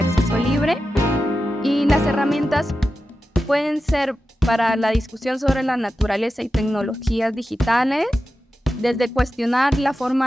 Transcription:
Already playing: string section F3 G#3 D#4 C5 C6, grand piano G#3 C4 D#4 G4
0.04 muted clean electric guitar stroke, closed hi-hat
0.17 fingered electric bass A#1, muted clean electric guitar stroke, kick, snare, tambourine, high conga
0.30 clean electric guitar C4 D#4 G#4, closed hi-hat
0.43 fingered electric bass A1, clean electric guitar C4 D#4 G#4, open hi-hat, high conga
0.57 muted clean electric guitar stroke, closed hi-hat, high conga
0.70 string section G#3 A#3
0.95 fingered electric bass A#1, grand piano G#3 C4 D#4 F4, clean electric guitar C4 D#4 G#4, string section A#4 A#5, kick, snare, crash
1.89 fingered electric bass A#1, grand piano G#3 C4 D#4 F4, clean electric guitar C4 D#4 G#4, string section A#4 A#5, kick, snare, crash
2.30 snare
2.43 high tom
2.56 mid tom
2.70 floor tom
2.82 kick, closed hi-hat, muted conga
2.96 closed hi-hat
3.09 muted conga
3.22 closed hi-hat
3.36 kick, snare, high conga
3.49 closed hi-hat
3.76 closed hi-hat
3.88 kick, closed hi-hat, muted conga
4.02 closed hi-hat
4.29 closed hi-hat
4.42 kick, snare, high conga
4.55 closed hi-hat
4.69 high conga
4.82 closed hi-hat
4.95 kick, closed hi-hat, muted conga
5.09 closed hi-hat
5.22 muted conga
5.34 closed hi-hat
5.48 kick, snare, high conga
5.62 closed hi-hat
5.88 closed hi-hat
6.01 kick, closed hi-hat, muted conga
6.14 closed hi-hat
6.41 closed hi-hat
6.54 kick, snare, high conga
6.67 closed hi-hat
6.81 high conga
6.94 closed hi-hat
7.07 kick, closed hi-hat, muted conga
7.21 closed hi-hat
7.33 muted conga
7.47 closed hi-hat
7.60 kick, snare, high conga
7.73 closed hi-hat
8.00 closed hi-hat
8.13 kick, closed hi-hat, muted conga
8.26 closed hi-hat
8.53 closed hi-hat
8.66 kick, snare, high conga
8.79 closed hi-hat
8.93 high conga
9.06 closed hi-hat
9.19 kick, closed hi-hat, muted conga
9.32 closed hi-hat
9.46 open hi-hat
9.58 closed hi-hat
9.72 kick, snare, high conga
9.85 closed hi-hat
9.98 open hi-hat

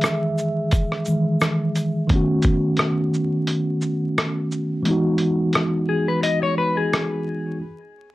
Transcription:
Already playing: tine electric piano D#3 E3 G#3 G#4 E5
0.01 cross-stick, closed hi-hat, shaker
0.38 shaker
0.71 kick, closed hi-hat, shaker
0.92 cross-stick
1.05 tine electric piano D#3 E3 G#3, shaker
1.41 cross-stick, closed hi-hat, shaker
1.76 closed hi-hat, shaker
2.07 tine electric piano D#3 A3 B3, kick, closed hi-hat
2.13 tine electric piano C#4 F#4
2.42 kick, closed hi-hat, shaker
2.77 cross-stick, closed hi-hat
3.14 shaker
3.47 closed hi-hat
3.81 shaker
4.18 cross-stick, closed hi-hat
4.52 shaker
4.83 tine electric piano E3 G#3 B3, closed hi-hat
4.89 tine electric piano D#4 F#4
5.18 closed hi-hat
5.53 cross-stick, closed hi-hat
5.89 clean electric guitar G#4
6.08 clean electric guitar B4
6.23 clean electric guitar D#5, closed hi-hat
6.43 clean electric guitar C#5
6.58 clean electric guitar B4
6.77 clean electric guitar G#4
6.93 cross-stick, closed hi-hat

